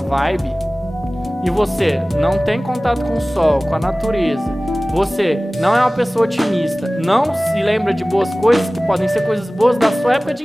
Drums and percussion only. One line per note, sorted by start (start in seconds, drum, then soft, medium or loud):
0.18 closed hi-hat medium
0.39 closed hi-hat medium
0.61 closed hi-hat medium
1.25 closed hi-hat medium
1.46 closed hi-hat medium
1.57 closed hi-hat medium
1.78 closed hi-hat medium
1.89 closed hi-hat medium
2.11 closed hi-hat medium
2.32 closed hi-hat medium
2.75 closed hi-hat medium
2.96 closed hi-hat medium
3.28 closed hi-hat medium
3.36 closed hi-hat medium
3.43 closed hi-hat soft
3.61 closed hi-hat medium
3.82 closed hi-hat medium
4.04 closed hi-hat medium
4.68 closed hi-hat soft
4.75 closed hi-hat medium
4.82 closed hi-hat medium
4.89 closed hi-hat medium
4.96 closed hi-hat medium
5.03 closed hi-hat medium
5.53 closed hi-hat medium
5.53 crash loud
5.75 closed hi-hat medium
6.18 closed hi-hat medium
6.39 snare loud
6.39 clap medium
6.39 closed hi-hat medium
6.71 closed hi-hat medium
6.78 closed hi-hat medium
6.86 closed hi-hat soft
7.04 closed hi-hat medium
7.25 closed hi-hat medium
7.46 closed hi-hat medium
8.10 closed hi-hat medium
8.21 cross-stick loud
8.32 closed hi-hat medium
8.43 closed hi-hat medium
8.53 snare loud
8.53 clap loud
8.64 closed hi-hat medium
8.75 closed hi-hat medium
8.96 closed hi-hat medium
9.18 closed hi-hat medium
9.61 closed hi-hat medium
9.82 snare loud
9.82 clap medium
9.82 closed hi-hat medium
10.14 closed hi-hat medium
10.21 closed hi-hat medium
10.28 closed hi-hat soft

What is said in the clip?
vibe e você não tem contato com o sol, com a natureza, você não é uma pessoa otimista, não se lembra de boas coisas que podem ser coisas boas da sua época de